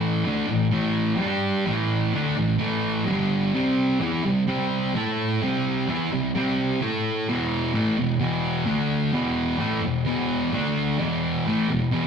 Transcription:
Already playing: A2 E3 A3
0.25 D3 A3 D4
0.48 A2 E3
0.71 A2 E3 A3
1.20 G3 D4 G4
1.65 A2 E3 A3
2.13 D3 A3 D4
2.36 A2 E3
2.58 A2 E3 A3
3.06 G2 D3 G3
3.54 C3 G3 C4
4.00 E3 B3 E4
4.25 C3 G3
4.48 C3 G3 C4
4.95 A3 E4 A4
5.41 C3 G3 C4
5.88 E3 B3 E4
6.12 C3 G3
6.35 C3 G3 C4
6.82 A3 E4 A4
7.28 E2 B2 E3
7.74 A2 E3 A3
7.98 E2 B2
8.19 E2 B2 E3
8.66 D3 A3 D4
9.12 E2 B2 E3
9.58 A2 E3 A3
9.82 E2 B2
10.05 E2 B2 E3
10.52 D3 A3 D4
10.98 E2 B2 E3
11.47 A2 E3 A3
11.68 E2 B2
11.91 E2 B2 E3

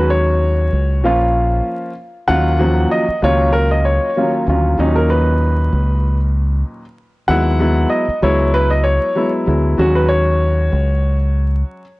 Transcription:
Already playing: D#2 F#3 G#3 C#4 F#4
0.10 C#5
0.73 C#2
1.04 A#1 F3 A#3 C#4 F4
2.28 D#2 F#3 A#3 C#4 F4 F#5
2.59 D#2 F3 F#3 A#3 C#4
2.91 D#5
3.08 muted fingered electric bass stroke
3.22 C#2 D#2 F#3 A#3 C#4 F4 C#5
3.53 A#4
3.71 D#5
3.85 C#5
4.16 D#2 F#3 A#3 C#4 F4
4.47 D2 D#2 F#3 A#3 C#4 F4
4.78 D#2 A#2 F#3 C#4 D#4
4.96 A#4
5.10 B4
5.73 C#2
7.28 D#2 F#3 G#3 B3 E4 F#5
7.59 F#3 G#3 B3 E4
7.90 D#5
8.08 muted fingered electric bass stroke
8.22 C#2 F#3 G#3 B3 E4 C#5
8.54 B4
8.70 D#5
8.84 C#5
9.15 F#3 G#3 B3 E4
9.46 D2 F#3 G#3 B3 E4
9.78 D#2 F#3 G#3 C#4 F#4
9.95 B4
10.08 C#5
10.73 C#2

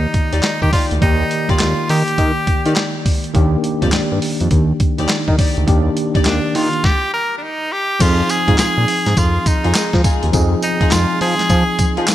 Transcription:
Already playing: D#3 A#3 D#4 G4 D5
0.14 kick, closed hi-hat
0.32 D#2 D#4 G4 D5, closed hi-hat
0.43 D#4, snare, clap, closed hi-hat
0.62 D#3 G4, kick
0.72 D#4 F4 G4 D5, kick, open hi-hat
0.91 D2, closed hi-hat
1.00 D#2 D#3 A#3 D#4 G4 D5, kick, closed hi-hat
1.31 closed hi-hat
1.49 D#2 D#4 F4 G4 D5, kick, closed hi-hat
1.59 D#2, snare, clap, closed hi-hat
1.89 D#3 G4, open hi-hat
2.08 closed hi-hat
2.18 D#3, kick, closed hi-hat
2.47 D#3, kick, closed hi-hat
2.65 D#3 D#4 G4 D5, closed hi-hat
2.76 snare, clap, closed hi-hat
3.06 kick, open hi-hat
3.24 closed hi-hat
3.33 D#2 D#3 A#3 D4 G4, kick, closed hi-hat
3.64 closed hi-hat
3.82 F2 D#4 G4 D5, kick, closed hi-hat
3.92 G2, snare, clap, closed hi-hat
4.12 G2
4.22 open hi-hat
4.40 F2, closed hi-hat
4.51 D#2, kick, closed hi-hat
4.80 kick, closed hi-hat
4.98 D#2 D#4 G4 D5, closed hi-hat
5.09 snare, clap, closed hi-hat
5.28 D#3, kick
5.38 D#4 G4 D5, kick, open hi-hat
5.57 D2, closed hi-hat
5.67 D#2 D#3 A#3 D4 G4, kick, closed hi-hat
5.97 closed hi-hat
6.15 D#2 D#4 G4 D5, kick, closed hi-hat
6.25 D#2 D4, snare, clap, closed hi-hat
6.55 D#3 F4, open hi-hat
6.73 closed hi-hat
6.84 G4, kick, snare
7.13 A#4
7.38 D4
7.43 D#4
7.72 G4
7.99 F2 F3 C4 D#4 F4 G#4, kick, closed hi-hat, crash, tambourine
8.29 G#4, closed hi-hat, tambourine
8.48 G#2 D#4 F4 G#4, kick, closed hi-hat
8.58 A#2 G#4, snare, clap, closed hi-hat, tambourine
8.78 A#2
8.88 open hi-hat
9.06 G#2, snare, closed hi-hat
9.17 F2 F4, kick, closed hi-hat, tambourine
9.46 D#4, kick, closed hi-hat, tambourine
9.64 F2 D#4 F4 G#4, closed hi-hat
9.75 snare, clap, closed hi-hat, tambourine
9.93 F3, kick, snare
10.04 D#4 F4 G#4, kick, closed hi-hat, tambourine
10.23 D#2, closed hi-hat
10.32 F2 F3 C4 D#4 G#4, kick, closed hi-hat, tambourine
10.62 D#4, closed hi-hat, tambourine
10.81 F2 D#4 F4 G#4, kick, closed hi-hat
10.91 F2 F4, snare, clap, closed hi-hat, tambourine
11.21 F3 G#4, open hi-hat
11.39 snare, closed hi-hat
11.49 F3, kick, closed hi-hat, tambourine
11.79 F3, kick, closed hi-hat, tambourine
11.97 F3 D#4 F4 G#4, closed hi-hat
12.08 snare, clap, closed hi-hat, tambourine

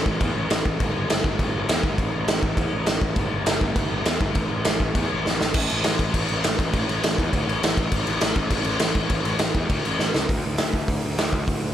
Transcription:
0.06 A1, kick
0.21 E2, kick, crash
0.36 A1
0.50 A1, snare, crash
0.66 A1, kick
0.80 G1, kick, crash
0.94 G1
1.09 G1, snare, crash
1.24 G1, kick
1.39 G1, kick, crash
1.55 G1
1.69 E2, snare, crash
1.83 G1, kick
1.98 A1, kick, crash
2.14 A1
2.28 A1, snare, crash
2.43 A1, kick
2.57 E2, kick, crash
2.73 A1
2.86 A1, snare, crash
3.02 A1, kick
3.16 G1, kick, crash
3.32 G1
3.46 G1, snare, crash
3.61 G1, kick
3.76 G1, kick, crash
3.92 G1
4.05 E2, snare, crash
4.21 G1, kick
4.35 A1, kick, crash
4.51 A1
4.65 A1, snare, crash
4.80 A1, kick
4.95 E2, kick, crash
5.13 A1
5.26 A1, snare
5.41 A1, snare
5.54 A1, kick, crash
5.70 A1, crash
5.84 A1, snare, crash
5.99 A1, kick, crash
6.14 A1, kick, crash
6.29 A1, crash
6.44 A1, snare, crash
6.59 A1, kick, crash
6.73 A1, kick, crash
6.89 A1, crash
7.03 A1, snare, crash
7.18 E2, kick, crash
7.33 D2, kick, crash
7.48 A1, crash
7.62 A1, snare, crash
7.77 A1, kick, crash
7.92 A1, kick, crash
8.07 A1, crash
8.21 A1, snare, crash
8.36 A1, kick, crash
8.50 A1, kick, crash
8.64 A1, crash
8.79 A1, snare, crash
8.95 A1, kick, crash
9.10 A1, kick, crash
9.25 A1, crash
9.39 A1, snare, crash
9.54 E2, kick, crash
9.70 D2, kick, crash
9.85 A1, crash
9.99 A1, snare
10.14 C#2, snare
10.29 D2, kick, open hi-hat
10.46 D2
10.58 D2, snare, open hi-hat
10.73 kick
10.88 D2, kick, open hi-hat
11.05 D2
11.18 D2, snare, open hi-hat
11.33 kick
11.47 D2, kick, open hi-hat
11.64 D2

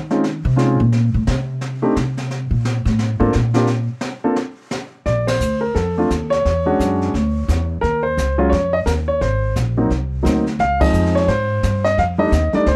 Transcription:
Already playing: D#3
0.10 G#3 C4 C#4 D#4 F4, snare
0.24 brush sweep, snare
0.45 C3
0.56 G#3 C4 C#4 D#4 F4, snare
0.80 A#2
0.92 brush sweep, snare
1.14 A2
1.27 C3, snare
1.61 brush sweep, snare
1.82 A3 C4 D4 D#4 G4
1.96 C3, snare
2.17 snare
2.31 brush sweep, snare
2.51 A#2
2.65 snare
2.85 A2, snare
2.99 brush sweep, snare
3.20 G#2 A#3 C4 D4 F4 A4
3.33 A#2, snare
3.54 A#3 C4 D4 F4 G4, snare
3.67 brush sweep, snare
4.01 snare
4.24 A#3 C4 D4 F4 A4
4.36 brush sweep, snare
4.71 snare
5.06 A#1 D5, brush sweep, kick, snare
5.27 C5, snare, ride
5.40 D2, hi-hat pedal
5.61 A#4
5.75 F2 A4, brush sweep, kick, snare
5.97 A3 C4 D4 F4
6.10 D#2, kick, snare, hi-hat pedal
6.30 C#5, snare
6.45 E2, brush sweep, kick, snare
6.66 G#3 C#4 D4 F#4
6.79 F#2, kick, snare, hi-hat pedal
7.01 snare
7.14 D2, brush sweep, kick, snare
7.48 E2, kick, snare, hi-hat pedal
7.81 D#2 A#4, brush sweep, kick, snare
8.03 C5
8.17 C#2, kick, snare, hi-hat pedal
8.38 F#3 G#3 C#4 F4
8.49 F2 C#5, brush sweep, kick, snare
8.73 D#5
8.86 D#2 A#4, kick, snare, hi-hat pedal
9.08 C#5
9.21 G#1 C5, brush sweep, kick, snare
9.56 A#1, kick, snare, hi-hat pedal
9.77 F#3 A#3 C4 D#4
9.90 C2, brush sweep, kick, snare
10.23 D2 F#3 A#3 C4 D#4, kick, snare, hi-hat pedal
10.46 snare
10.59 C#2 F5, brush sweep, kick, snare
10.80 F3 G#3 C4 D#4 D#5, kick, ride
10.93 F2, hi-hat pedal
11.06 snare
11.15 C#5, snare
11.28 G#2 C5, brush sweep, kick, snare
11.63 G2, kick, snare, hi-hat pedal
11.84 D#5, snare
11.98 F2 F5, brush sweep, kick, snare
12.18 G3 A3 D4 D#4 D#5
12.32 D#2, kick, snare, hi-hat pedal
12.53 G3 A3 D4 D#4 D5, muted upright bass stroke, snare
12.66 D2 C5, brush sweep, kick, snare

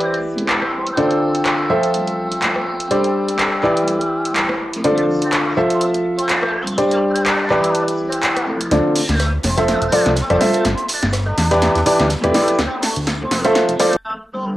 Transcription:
Already playing: E3 E4 G4 B4 D5
0.00 closed hi-hat
0.14 closed hi-hat
0.38 closed hi-hat
0.49 clap, closed hi-hat
0.62 cross-stick
0.87 closed hi-hat
0.97 D3 F4 A4 C5 D5, closed hi-hat
1.11 closed hi-hat
1.35 closed hi-hat
1.46 cross-stick, clap, closed hi-hat
1.70 F3 F4 A4 C5 E5
1.83 closed hi-hat
1.94 closed hi-hat
2.07 closed hi-hat
2.32 closed hi-hat
2.42 clap, closed hi-hat
2.56 cross-stick
2.80 closed hi-hat
2.91 G3 D4 G4 C5 D5, closed hi-hat
3.04 closed hi-hat
3.28 closed hi-hat
3.39 cross-stick, clap, closed hi-hat
3.63 E3 E4 G4 B4 D5, clap
3.77 closed hi-hat
3.88 closed hi-hat
4.01 closed hi-hat
4.25 closed hi-hat
4.36 clap, closed hi-hat
4.49 cross-stick
4.74 closed hi-hat
4.84 D3 F4 A4 C5 D5, closed hi-hat
4.98 closed hi-hat
5.22 closed hi-hat
5.33 cross-stick, clap, closed hi-hat
5.57 F3 F4 A4 C5 E5
5.70 closed hi-hat
5.81 closed hi-hat
5.94 closed hi-hat
6.19 closed hi-hat
6.29 clap, closed hi-hat
6.43 cross-stick
6.67 closed hi-hat
6.78 G3 D4 G4 C5 D5, closed hi-hat
6.91 closed hi-hat
7.16 closed hi-hat
7.26 cross-stick, clap, closed hi-hat
7.50 E3 E4 G4 B4 D5, cross-stick, clap
7.64 closed hi-hat
7.75 closed hi-hat
7.88 closed hi-hat
8.12 closed hi-hat
8.23 clap, closed hi-hat
8.37 cross-stick, closed hi-hat
8.61 closed hi-hat
8.71 D2 D3 F4 A4 C5 D5, snare, closed hi-hat
8.96 open hi-hat
9.09 D2, snare, closed hi-hat
9.19 cross-stick, snare, closed hi-hat
9.43 F1, snare, closed hi-hat, open hi-hat
9.57 F3 F4 A4 C5 E5, snare, closed hi-hat
9.68 snare, closed hi-hat
9.82 F1, closed hi-hat
9.92 F3 F4 A4 C5 D5, closed hi-hat, open hi-hat
10.06 C2, snare, closed hi-hat
10.16 snare, closed hi-hat
10.30 F1 F3 F4 A4 C5 D5, cross-stick, closed hi-hat
10.41 F4 A4 C5 E5, snare, closed hi-hat, open hi-hat
10.54 closed hi-hat
10.65 G1, snare, closed hi-hat
10.78 closed hi-hat
10.89 snare, closed hi-hat, open hi-hat
11.03 G1, snare, closed hi-hat
11.13 cross-stick, snare, closed hi-hat
11.38 E2, snare, closed hi-hat, open hi-hat
11.51 E3 E4 G4 B4 D5, snare, closed hi-hat
11.62 snare, closed hi-hat
11.75 E2, snare, closed hi-hat
11.86 E3 E4 G4 B4 D5, closed hi-hat, open hi-hat
11.99 D2, snare, closed hi-hat
12.10 snare, closed hi-hat
12.24 E2 E3 E4 G4 B4 D5, cross-stick, closed hi-hat
12.34 E4 G4 B4 D5, snare, closed hi-hat, open hi-hat
12.48 closed hi-hat
12.59 D2, snare, closed hi-hat
12.82 snare, open hi-hat
12.96 D2, closed hi-hat
13.07 snare, closed hi-hat
13.31 F1, snare, closed hi-hat, open hi-hat
13.44 F3 F4 A4 C5 E5, snare, closed hi-hat
13.55 snare, closed hi-hat
13.69 F1, closed hi-hat
13.80 F3 F4 A4 C5 D5, snare, closed hi-hat, open hi-hat
13.93 C2, closed hi-hat

